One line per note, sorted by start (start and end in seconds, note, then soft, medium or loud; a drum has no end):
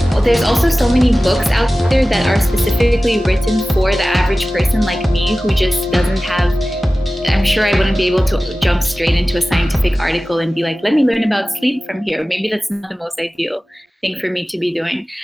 0.00 0.08 F1 medium
0.00 0.10 F2 loud
0.00 9.73 F4 medium
0.00 9.74 C5 medium
0.00 3.22 F5 medium
0.00 closed hi-hat medium
0.00 tambourine soft
0.12 kick loud
0.12 closed hi-hat medium
0.12 ride medium
0.12 tambourine soft
0.23 0.30 F1 medium
0.23 snare soft
0.23 closed hi-hat medium
0.34 0.41 F1 loud
0.34 0.43 D#3 medium
0.34 snare loud
0.34 open hi-hat loud
0.34 ride medium
0.34 tambourine medium
0.45 0.52 F1 medium
0.45 snare loud
0.45 closed hi-hat medium
0.45 ride medium
0.45 tambourine soft
0.56 0.63 F#2 loud
0.56 kick loud
0.56 snare loud
0.56 closed hi-hat medium
0.56 ride medium
0.56 tambourine soft
0.68 0.75 F1 medium
0.68 closed hi-hat medium
0.68 tambourine soft
0.78 0.86 F1 medium
0.78 0.85 F2 medium
0.78 snare loud
0.78 open hi-hat loud
0.78 ride medium
0.78 tambourine medium
0.90 0.97 F1 medium
0.90 snare soft
0.90 closed hi-hat medium
0.90 tambourine soft
1.01 1.05 F2 loud
1.01 kick loud
1.01 closed hi-hat medium
1.01 ride medium
1.01 tambourine soft
1.12 1.20 F1 medium
1.12 1.25 D#2 loud
1.12 snare loud
1.12 closed hi-hat medium
1.12 ride medium
1.12 tambourine soft
1.24 1.31 F1 loud
1.24 1.30 F2 loud
1.24 snare soft
1.24 open hi-hat loud
1.24 tambourine medium
1.35 1.42 F1 medium
1.35 1.41 C3 medium
1.35 closed hi-hat medium
1.35 ride medium
1.35 tambourine soft
1.46 1.55 F2 medium
1.46 kick loud
1.46 snare loud
1.46 closed hi-hat medium
1.46 ride medium
1.46 tambourine soft
1.56 1.64 F1 medium
1.56 snare soft
1.56 closed hi-hat soft
1.68 1.76 F1 loud
1.68 1.75 F2 medium
1.68 open hi-hat loud
1.68 ride medium
1.68 tambourine medium
1.80 1.89 F2 loud
1.80 1.87 F2 medium
1.80 closed hi-hat medium
1.80 tambourine soft
1.91 kick loud
1.91 closed hi-hat medium
1.91 ride medium
1.91 tambourine soft
2.02 2.09 F1 medium
2.02 snare medium
2.02 closed hi-hat medium
2.02 tambourine soft
2.13 2.20 F1 loud
2.13 2.26 F3 loud
2.13 open hi-hat loud
2.13 ride medium
2.13 tambourine medium
2.24 2.31 F2 medium
2.24 closed hi-hat medium
2.24 ride soft
2.24 tambourine soft
2.35 2.45 F3 medium
2.35 kick loud
2.35 snare loud
2.35 closed hi-hat medium
2.35 ride medium
2.35 tambourine soft
2.46 2.54 A#1 medium
2.46 snare medium
2.46 closed hi-hat medium
2.46 tambourine soft
2.58 2.65 A#1 loud
2.58 2.64 F#2 medium
2.58 open hi-hat loud
2.58 ride medium
2.58 tambourine medium
2.69 2.76 A#1 medium
2.69 closed hi-hat medium
2.69 tambourine soft
2.80 kick loud
2.80 closed hi-hat medium
2.80 tambourine soft
2.92 closed hi-hat soft
2.92 tambourine soft
3.03 open hi-hat loud
3.03 tambourine medium
3.09 9.74 D#5 medium
3.14 closed hi-hat soft
3.14 tambourine soft
3.25 kick loud
3.25 closed hi-hat medium
3.25 tambourine soft
3.36 closed hi-hat soft
3.48 open hi-hat loud
3.48 tambourine medium
3.59 closed hi-hat medium
3.59 tambourine soft
3.70 kick loud
3.70 closed hi-hat medium
3.70 tambourine soft
3.81 closed hi-hat medium
3.92 open hi-hat loud
3.92 tambourine medium
4.04 closed hi-hat medium
4.04 tambourine soft
4.15 kick loud
4.15 snare loud
4.15 closed hi-hat medium
4.15 tambourine soft
4.26 closed hi-hat soft
4.26 tambourine soft
4.37 open hi-hat loud
4.37 tambourine medium
4.48 closed hi-hat soft
4.48 tambourine soft
4.59 kick loud
4.59 closed hi-hat medium
4.59 tambourine soft
4.71 closed hi-hat soft
4.71 tambourine soft
4.82 open hi-hat loud
4.82 tambourine medium
4.93 closed hi-hat soft
4.93 tambourine soft
5.04 kick loud
5.04 closed hi-hat medium
5.04 tambourine soft
5.16 closed hi-hat soft
5.27 open hi-hat loud
5.27 tambourine medium
5.38 closed hi-hat medium
5.38 tambourine soft
5.49 kick loud
5.49 closed hi-hat medium
5.49 tambourine soft
5.60 closed hi-hat medium
5.71 open hi-hat loud
5.71 tambourine medium
5.83 closed hi-hat medium
5.83 tambourine soft
5.94 kick loud
5.94 snare loud
5.94 closed hi-hat medium
5.94 tambourine soft
6.05 closed hi-hat soft
6.05 tambourine soft
6.16 open hi-hat loud
6.16 tambourine medium
6.27 closed hi-hat soft
6.27 tambourine soft
6.39 kick loud
6.39 closed hi-hat medium
6.39 tambourine soft
6.50 closed hi-hat medium
6.50 tambourine soft
6.61 open hi-hat loud
6.61 tambourine medium
6.72 closed hi-hat medium
6.72 tambourine soft
6.83 kick loud
6.83 closed hi-hat medium
6.83 tambourine soft
6.95 closed hi-hat medium
7.06 open hi-hat loud
7.06 tambourine medium
7.17 closed hi-hat medium
7.17 tambourine soft
7.28 kick loud
7.28 closed hi-hat medium
7.28 tambourine soft
7.39 closed hi-hat medium
7.50 open hi-hat loud
7.50 tambourine medium
7.62 closed hi-hat medium
7.62 tambourine soft
7.73 kick loud
7.73 snare loud
7.73 closed hi-hat medium
7.73 tambourine soft
7.84 closed hi-hat medium
7.84 tambourine soft
7.95 open hi-hat loud
7.95 tambourine medium
8.06 closed hi-hat medium
8.06 tambourine soft
8.18 kick loud
8.18 closed hi-hat medium
8.18 tambourine soft
8.29 closed hi-hat medium
8.29 tambourine soft
8.40 open hi-hat loud
8.40 tambourine medium
8.51 closed hi-hat medium
8.51 tambourine soft
8.62 kick loud
8.62 closed hi-hat medium
8.62 tambourine soft
8.74 closed hi-hat medium
8.74 tambourine soft
8.85 open hi-hat loud
8.85 tambourine medium
8.96 closed hi-hat medium
8.96 tambourine soft
9.07 kick loud
9.07 closed hi-hat medium
9.07 tambourine soft
9.19 closed hi-hat medium
9.30 open hi-hat loud
9.30 tambourine medium
9.41 closed hi-hat medium
9.41 tambourine soft
9.52 kick loud
9.52 snare loud
9.52 closed hi-hat medium
9.52 tambourine soft
9.63 closed hi-hat medium
9.63 tambourine soft
9.74 9.95 F1 medium
9.74 11.49 F4 medium
9.74 kick loud
9.74 crash medium
9.81 11.49 C5 medium
10.10 11.72 F5 medium